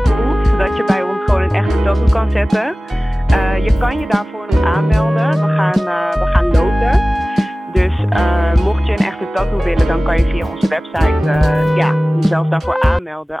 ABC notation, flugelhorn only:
X:1
M:4/4
L:1/8
Q:"Swing 16ths" 1/4=74
K:C#dor
V:1 name="Flugelhorn"
G6 z2 | z3 B c d d2 | g4 z4 | z3 =A B2 z ^B |]